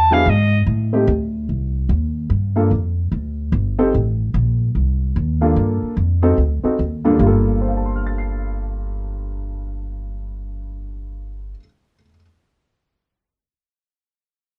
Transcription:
0.00 0.25 E2 medium
0.00 0.15 A5 loud
0.11 0.25 F#3 medium
0.11 0.25 B3 medium
0.11 0.25 D4 medium
0.11 0.25 E4 medium
0.11 0.25 G#4 medium
0.11 0.31 F5 medium
0.26 0.66 G#2 medium
0.26 0.62 D#5 medium
0.67 1.06 A2 medium
0.93 1.06 A3 medium
0.93 1.06 C4 medium
0.93 1.07 D#4 medium
0.93 1.07 G4 medium
1.07 1.47 D2 medium
1.49 1.89 C2 medium
1.89 2.29 D#2 medium
2.30 2.70 G2 medium
2.56 2.69 A#3 medium
2.56 2.69 D4 medium
2.56 2.70 F4 medium
2.56 2.70 A4 medium
2.71 3.11 F2 medium
3.11 3.51 D2 medium
3.52 3.92 G1 medium
3.79 3.92 C4 medium
3.79 3.92 D#4 medium
3.79 3.92 G4 medium
3.79 3.92 A4 medium
3.94 4.34 A1 medium
4.34 4.74 A#1 medium
4.75 5.15 C2 medium
5.16 5.56 D#2 medium
5.41 5.94 A#3 medium
5.41 5.95 D4 medium
5.41 5.94 F4 medium
5.41 5.94 A4 medium
5.56 5.81 G2 medium
5.83 muted upright bass stroke soft
5.97 6.37 F2 medium
6.23 6.36 C4 medium
6.23 6.36 D#4 medium
6.23 6.36 F#4 medium
6.23 6.37 A4 medium
6.38 6.63 D2 medium
6.63 6.77 C4 medium
6.63 6.77 D#4 medium
6.63 6.78 F#4 medium
6.63 6.78 A4 medium
6.63 muted upright bass stroke soft
6.79 7.19 D#2 medium
7.04 7.12 G2 medium
7.04 7.18 A#3 medium
7.04 7.18 D4 medium
7.04 7.18 F4 medium
7.04 7.19 A4 medium
7.14 11.52 G2 medium
7.14 11.55 G3 medium
7.19 11.53 G1 medium
7.19 11.58 A#3 medium
7.19 11.60 F4 medium
7.27 11.64 A4 medium
7.61 11.93 C5 soft
7.68 11.97 F5 soft
7.77 12.01 A5 soft
7.86 12.05 C6 soft
7.96 12.10 F6 soft
8.07 12.16 A6 soft
8.18 12.22 C7 soft

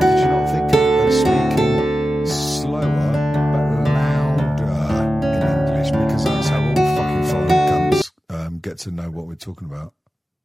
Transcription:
0.00 0.22 D2 medium
0.00 0.74 D3 medium
0.00 0.20 B3 soft
0.00 0.12 D4 medium
0.00 1.05 F#4 loud
0.22 2.28 D2 medium
0.73 1.77 D3 medium
0.73 1.25 A4 loud
1.07 2.28 C4 soft
1.25 1.78 A2 medium
1.25 1.57 F#4 loud
1.57 2.29 A4 loud
1.78 2.81 D3 medium
2.30 3.33 D2 medium
2.82 3.84 D3 medium
3.14 4.35 D4 medium
3.34 4.37 D2 medium
3.85 4.37 D3 medium
4.38 5.40 D2 medium
4.89 5.92 A2 medium
5.22 6.43 C#4 soft
5.41 6.44 D2 medium
5.93 6.45 A2 medium
6.26 6.76 G4 loud
6.45 7.47 D2 medium
6.76 7.48 F#4 loud
6.96 8.00 D3 medium
7.29 8.02 D4 soft
7.48 8.02 D2 medium
7.48 7.91 F#4 loud
7.92 8.02 G4 loud

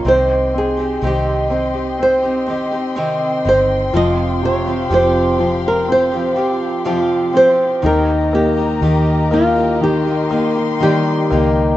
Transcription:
0.05 0.98 C2 medium
0.05 0.78 C3 medium
0.05 0.78 D#3 medium
0.05 0.78 C4 medium
0.05 0.53 C4 medium
0.05 0.77 D#4 medium
0.05 0.76 G4 medium
0.05 0.57 C5 medium
0.05 3.90 D#5 medium
0.05 7.80 G5 medium
0.05 7.80 C6 medium
0.54 1.02 C4 soft
0.54 1.06 G#4 medium
0.77 1.02 C4 soft
0.77 1.02 D#4 soft
0.77 1.02 G4 soft
1.02 3.41 C2 medium
1.02 1.50 C3 medium
1.02 1.49 D#3 medium
1.02 1.50 C4 medium
1.02 1.49 C4 soft
1.02 1.51 D#4 medium
1.02 1.52 G4 medium
1.07 2.04 G4 medium
1.50 1.75 D#3 soft
1.50 1.98 C4 medium
1.50 1.75 C4 soft
1.50 1.74 D#4 medium
1.50 1.73 G4 medium
1.74 2.24 C4 soft
1.74 2.23 D#4 soft
1.74 2.21 G4 soft
1.99 2.46 C4 medium
1.99 3.43 C5 medium
2.22 2.47 C4 soft
2.22 2.48 D#4 soft
2.22 2.47 G4 soft
2.46 2.71 D#3 medium
2.46 2.94 C4 soft
2.46 2.72 C4 soft
2.46 2.71 D#4 medium
2.46 2.70 G4 medium
2.71 2.96 C4 soft
2.71 2.97 D#4 soft
2.71 2.96 G4 soft
2.96 3.45 C3 medium
2.96 3.43 D#3 medium
2.96 3.43 C4 medium
2.96 3.44 C4 medium
2.96 3.45 D#4 medium
2.96 3.46 G4 medium
3.45 3.91 G1 medium
3.45 3.94 D#3 medium
3.45 3.92 C4 soft
3.45 3.93 C4 medium
3.45 3.94 D#4 medium
3.45 3.94 G4 medium
3.49 3.96 C5 medium
3.93 4.87 F1 medium
3.93 4.66 F2 medium
3.93 4.67 C3 medium
3.93 5.37 F3 medium
3.93 4.67 F3 medium
3.93 4.67 C4 medium
3.93 4.66 F4 medium
3.93 4.65 G4 medium
3.93 4.45 D#5 medium
3.93 7.80 F5 medium
4.43 6.33 C3 soft
4.43 4.93 C#5 medium
4.66 4.90 F3 soft
4.66 4.91 C4 soft
4.66 4.91 F4 soft
4.66 4.91 G4 soft
4.90 7.34 F1 medium
4.90 5.40 F2 medium
4.90 5.40 C3 medium
4.90 5.38 F3 medium
4.90 5.39 C4 medium
4.90 5.40 F4 medium
4.90 6.35 G4 medium
4.90 5.41 G4 medium
4.90 5.67 C5 medium
5.39 6.84 F3 medium
5.39 6.13 F3 soft
5.39 6.13 C4 medium
5.39 6.12 F4 medium
5.39 6.10 G4 medium
5.68 5.89 A#4 medium
5.88 7.32 C4 medium
5.92 7.33 C5 medium
6.12 6.35 F3 soft
6.12 6.36 C4 soft
6.12 6.37 F4 soft
6.12 6.37 G4 medium
6.36 6.84 F3 medium
6.36 6.85 C4 medium
6.36 6.85 F4 medium
6.36 7.80 G4 medium
6.36 6.86 G4 medium
6.85 7.34 F2 medium
6.85 7.35 C3 medium
6.85 7.32 F3 medium
6.85 7.81 F3 medium
6.85 7.33 C4 medium
6.85 7.34 F4 medium
6.85 7.35 G4 medium
7.33 7.80 C#2 medium
7.33 7.82 F3 medium
7.33 7.82 C4 medium
7.33 7.83 F4 medium
7.33 7.83 G4 medium
7.33 7.86 C5 medium
7.82 8.78 D#2 medium
7.82 8.57 D#3 medium
7.82 8.81 D#3 medium
7.82 8.57 A#3 medium
7.82 8.58 D#4 medium
7.82 11.77 G4 medium
7.82 8.56 G4 medium
7.82 11.77 A#4 medium
7.82 8.31 A#4 medium
7.82 11.77 D#5 medium
7.82 9.79 A#5 medium
8.33 9.30 A#3 medium
8.33 9.33 G4 medium
8.57 8.81 A#3 soft
8.57 8.82 D#4 soft
8.57 8.82 G4 medium
8.82 11.27 D#2 loud
8.82 9.30 D#3 medium
8.82 9.80 D#3 soft
8.82 9.31 A#3 medium
8.82 9.32 D#4 medium
8.82 9.33 G4 medium
9.31 9.56 D#3 medium
9.31 10.29 A#3 medium
9.31 9.57 A#3 medium
9.31 9.57 D#4 medium
9.31 9.83 F4 medium
9.31 9.55 G4 medium
9.56 10.07 A#3 soft
9.56 10.06 D#4 soft
9.56 10.04 G4 soft
9.81 10.79 D#3 medium
9.81 10.81 G4 medium
9.81 11.77 C6 medium
10.05 10.30 A#3 soft
10.05 10.31 D#4 soft
10.05 10.31 G4 medium
10.30 10.56 D#3 medium
10.30 11.29 A#3 medium
10.30 10.56 A#3 medium
10.30 10.56 D#4 medium
10.30 10.53 G4 medium
10.55 10.80 A#3 soft
10.55 10.81 D#4 soft
10.55 10.81 G4 soft
10.80 11.29 D#3 medium
10.80 11.77 D#3 medium
10.80 11.77 G3 medium
10.80 11.31 A#3 medium
10.80 11.31 D#4 medium
10.80 11.32 G4 medium
10.80 11.77 G4 medium
11.30 11.77 C#2 medium
11.30 11.77 D#3 medium
11.30 11.77 A#3 medium
11.30 11.77 D#4 medium
11.30 11.77 G4 medium

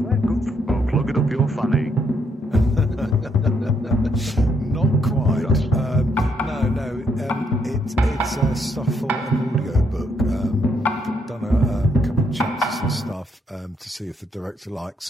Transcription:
0.00 taiko high medium
0.12 taiko low-mid medium
0.12 taiko high medium
0.24 taiko medium
0.24 taiko high medium
0.47 taiko high soft
0.58 taiko high medium
0.69 taiko loud
0.69 taiko high medium
0.93 taiko mid medium
0.93 taiko high medium
1.05 taiko high medium
1.16 taiko mid loud
1.16 taiko high medium
1.39 taiko mid medium
1.39 taiko high medium
1.51 taiko high medium
1.63 taiko high medium
1.73 taiko mid medium
1.86 taiko high medium
1.97 taiko mid medium
1.97 taiko high soft
2.09 taiko high medium
2.31 taiko high soft
2.42 taiko high medium
2.54 taiko loud
2.54 taiko low-mid medium
2.54 taiko high medium
2.66 taiko low-mid medium
2.78 taiko medium
2.78 taiko low-mid medium
2.78 taiko high medium
2.89 taiko high medium
3.02 taiko high medium
3.12 taiko low-mid loud
3.34 taiko low-mid loud
3.34 taiko high medium
3.46 taiko low-mid medium
3.46 taiko high medium
3.69 taiko low-mid loud
3.69 taiko high medium
3.81 taiko high soft
3.91 taiko medium
3.91 taiko low-mid loud
3.91 taiko high medium
4.13 taiko low-mid medium
4.13 taiko high soft
4.27 taiko high medium
4.37 taiko loud
4.37 taiko low-mid medium
4.37 taiko mid medium
4.37 taiko high medium
4.47 taiko low-mid medium
4.47 taiko mid medium
4.61 taiko high medium
4.71 taiko low-mid medium
4.71 taiko mid medium
4.71 taiko high medium
4.82 taiko low-mid medium
4.82 taiko mid medium
4.82 taiko high medium
4.93 taiko low-mid medium
4.93 taiko mid medium
5.04 taiko low-mid medium
5.04 taiko mid medium
5.04 taiko high medium
5.16 taiko low-mid medium
5.16 taiko mid medium
5.25 taiko low-mid medium
5.25 taiko mid medium
5.25 taiko high medium
5.50 taiko medium
5.50 taiko low-mid medium
5.50 taiko mid loud
5.50 taiko high medium
5.63 taiko high soft
5.72 taiko low-mid loud
5.72 taiko mid medium
5.72 taiko high medium
5.94 taiko medium
5.94 taiko low-mid medium
5.94 taiko mid medium
5.94 taiko high soft
6.08 taiko high medium
6.17 taiko rim medium
6.17 taiko medium
6.17 taiko high medium
6.40 taiko rim medium
6.40 taiko high soft
6.52 taiko high medium
6.62 taiko medium
6.62 taiko low-mid medium
6.62 taiko high medium
6.85 taiko high soft
6.97 taiko high medium
7.07 taiko low-mid medium
7.07 taiko high medium
7.30 taiko rim medium
7.30 taiko high medium
7.41 taiko high soft
7.52 taiko low-mid medium
7.52 taiko high medium
7.74 taiko low-mid medium
7.85 taiko high soft
7.97 taiko rim medium
7.97 taiko loud
7.97 taiko high medium
8.20 taiko rim medium
8.20 taiko high soft
8.32 taiko high medium
8.42 taiko medium
8.42 taiko mid medium
8.42 taiko high medium
8.65 taiko high soft
8.77 taiko high medium
8.87 taiko mid medium
8.87 taiko high medium
9.10 taiko rim medium
9.10 taiko high medium
9.22 taiko high medium
9.32 taiko mid medium
9.32 taiko high medium
9.54 taiko mid medium
9.66 taiko high medium
9.75 taiko medium
9.75 taiko low-mid medium
9.75 taiko high medium
9.99 taiko high medium
10.10 taiko high medium
10.20 taiko medium
10.20 taiko low-mid medium
10.20 taiko high medium
10.42 taiko low-mid medium
10.42 taiko high medium
10.53 taiko low-mid medium
10.53 taiko high medium
10.63 taiko low-mid medium
10.63 taiko high medium
10.85 taiko rim medium
10.85 taiko high medium
10.97 taiko high soft
11.08 taiko high medium
11.41 taiko high medium
11.51 taiko medium
11.51 taiko high medium
11.63 taiko low-mid medium
11.63 taiko mid medium
11.73 taiko medium
11.73 taiko high medium
11.84 taiko low-mid medium
11.84 taiko mid medium
11.84 taiko high soft
11.95 taiko medium
11.95 taiko low-mid medium
11.95 taiko mid medium
11.95 taiko high medium
12.17 taiko low-mid medium
12.17 taiko mid medium
12.17 taiko high soft
12.29 taiko high soft
12.40 taiko rim medium
12.40 taiko high medium
12.61 taiko rim medium
12.61 taiko high medium
12.73 taiko high medium
12.83 taiko low-mid medium
12.83 taiko mid medium
12.83 taiko high medium
13.05 taiko high soft

